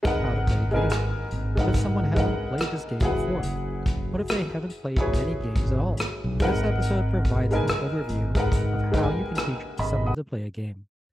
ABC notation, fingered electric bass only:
X:1
M:4/4
L:1/16
Q:"Swing 16ths" 1/4=71
K:G#m
V:1 name="Fingered electric bass" clef=bass
G,,,4- G,,, z G,,, G,,4 z3 F,,,2 | F,,,4 z6 G,,,2 z B,,, G,,,2- | G,,,4- G,,, z G,,, G,,4 z3 G,,,2 |]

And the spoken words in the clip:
how to play a game? What if someone hasn't played this game before? What if they haven't played many games at all? This episode provides an overview of how you can teach someone to play a game.